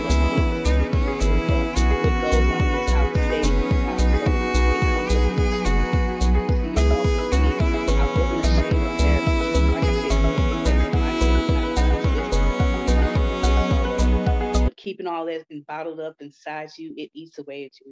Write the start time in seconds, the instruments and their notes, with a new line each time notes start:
Already playing: ambient pad E3 C#4 B4, grand piano B3 E4 G#4 B4, cello E4
0.09 analog synth bass C#2, grand piano B3, shaker
0.24 grand piano G#4
0.38 grand piano B3, kick
0.52 grand piano B4
0.65 analog synth bass C#2, grand piano B3, cello D#4, shaker
0.80 grand piano G#4
0.93 grand piano B3, cello C#4, kick
1.07 grand piano G#4
1.20 analog synth bass G#1, grand piano B3, cello E4, shaker
1.35 grand piano B4
1.49 grand piano B3, kick
1.63 grand piano E4
1.76 analog synth bass B1, grand piano B3, cello F#4, shaker
1.90 grand piano G#4
2.04 ambient pad F#3, grand piano B3, kick
2.18 grand piano F#4
2.32 analog synth bass B1, grand piano B3, ambient pad D#4, shaker
2.46 grand piano G#4
2.60 grand piano B3, kick
2.74 grand piano B4
2.88 analog synth bass B1, grand piano B3, shaker
3.02 grand piano G#4
3.15 grand piano B3, cello D#4, kick
3.29 grand piano G#4
3.43 analog synth bass F#1, grand piano B3, cello C#4, shaker
3.57 grand piano B4
3.71 grand piano B3, kick
3.85 grand piano F#4
3.98 analog synth bass B1, grand piano B3, cello D#4, shaker
4.13 grand piano G#4
4.26 grand piano B3, cello F#4, kick
4.40 grand piano F#4
4.54 analog synth bass B1, grand piano B3, shaker
4.68 grand piano G#4
4.82 grand piano B3, kick
4.96 grand piano B4
5.09 analog synth bass B1, grand piano B3, cello G#4, shaker
5.24 grand piano G#4
5.37 grand piano B3, cello G#4, kick
5.52 grand piano G#4
5.65 analog synth bass F#1, grand piano B3, cello F#4, shaker
5.79 grand piano B4
5.93 grand piano B3, kick
6.07 grand piano F#4
6.21 analog synth bass B1, grand piano B3, shaker
6.35 grand piano G#4
6.49 ambient pad E3, grand piano B3, synth arpeggio sound B4, kick
6.60 ambient pad C#4, grand piano E4
6.76 analog synth bass C#2, grand piano B3, cello G#4, synth arpeggio sound E5, shaker
6.84 ambient pad G#4
6.90 grand piano G#4, synth arpeggio sound E5
7.04 grand piano B3, synth arpeggio sound B4, kick
7.18 grand piano B4, synth arpeggio sound E6
7.32 analog synth bass C#2, grand piano C#4, cello F#4, synth arpeggio sound B4, shaker
7.46 grand piano G#4
7.60 grand piano B3, cello E4, synth arpeggio sound E5, kick
7.73 grand piano G#4, synth arpeggio sound E5
7.88 analog synth bass G#1, grand piano B3, cello C#4, synth arpeggio sound B4, shaker
8.02 grand piano B4, synth arpeggio sound E6
8.15 grand piano B3, synth arpeggio sound B4, kick
8.29 grand piano E4
8.43 analog synth bass B1, grand piano B3, cello D#4, synth arpeggio sound E5, shaker
8.57 grand piano G#4, synth arpeggio sound E5
8.71 grand piano B3, cello E4, synth arpeggio sound B4, kick
8.85 grand piano E4, synth arpeggio sound E6
8.99 analog synth bass C#2, grand piano B3, synth arpeggio sound B4, shaker
9.13 grand piano G#4
9.27 grand piano B3, synth arpeggio sound E5, kick
9.40 grand piano B4, synth arpeggio sound E5
9.54 analog synth bass C#2, grand piano C#4, synth arpeggio sound B4, shaker
9.68 grand piano G#4, synth arpeggio sound E6
9.82 grand piano B3, cello G#4, synth arpeggio sound B4, kick
9.96 grand piano G#4
10.10 analog synth bass G#1, grand piano B3, cello C#4, synth arpeggio sound E5, shaker
10.24 grand piano B4, synth arpeggio sound E5
10.38 grand piano B3, synth arpeggio sound B4, kick
10.51 grand piano E4, synth arpeggio sound E6
10.65 analog synth bass B1, grand piano B3, cello D#4, synth arpeggio sound B4, shaker
10.80 grand piano G#4
10.93 ambient pad F#3, grand piano B3, cello E4, synth arpeggio sound F#5, kick
11.05 ambient pad B3 D#5, grand piano F#4, synth arpeggio sound F#5
11.21 analog synth bass B1, grand piano B3, synth arpeggio sound B4, shaker
11.35 grand piano G#4, synth arpeggio sound F#6
11.49 grand piano B3, synth arpeggio sound B4, kick
11.63 grand piano B4
11.76 analog synth bass B1, grand piano D#4, cello D#4, synth arpeggio sound F#5, shaker
11.90 grand piano G#4, synth arpeggio sound F#5
12.04 grand piano B3, cello C#4, synth arpeggio sound B4, kick
12.18 grand piano G#4, synth arpeggio sound F#6
12.32 analog synth bass F#1, grand piano B3, cello C#4, synth arpeggio sound B4, shaker
12.46 grand piano B4
12.60 grand piano B3, synth arpeggio sound F#5, kick
12.74 grand piano F#4, synth arpeggio sound F#5
12.88 analog synth bass B1, grand piano B3, cello D#4, synth arpeggio sound B4, shaker
13.02 grand piano G#4, synth arpeggio sound F#6
13.15 grand piano B3, cello C#4, synth arpeggio sound B4, kick
13.29 grand piano F#4
13.43 analog synth bass B1, grand piano B3, synth arpeggio sound F#5, shaker
13.57 grand piano G#4, synth arpeggio sound F#5
13.71 grand piano B3, synth arpeggio sound B4, kick
13.85 grand piano B4, synth arpeggio sound F#6
13.98 analog synth bass B1, cello B3, grand piano D#4, synth arpeggio sound B4, shaker
14.12 grand piano G#4
14.26 grand piano B3, synth arpeggio sound F#5, kick
14.40 grand piano G#4, synth arpeggio sound F#5
14.54 analog synth bass B1, grand piano B3, synth arpeggio sound D#5, shaker